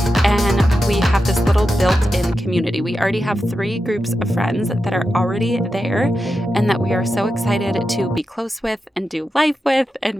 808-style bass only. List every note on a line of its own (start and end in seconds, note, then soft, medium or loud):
0.06 0.16 A#1 medium
0.38 0.49 A#1 loud
0.50 0.60 A#1 medium
0.82 0.92 A#1 loud
0.93 1.03 A#1 medium
1.25 1.36 A#1 loud
1.37 1.47 A#1 medium
1.69 1.79 A#1 loud
1.80 1.90 A#1 medium
2.12 2.23 A#1 loud
2.23 2.34 A#1 medium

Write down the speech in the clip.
And we have this little built in community. We already have three groups of friends that are already there and that we are so excited to be close with and do life with and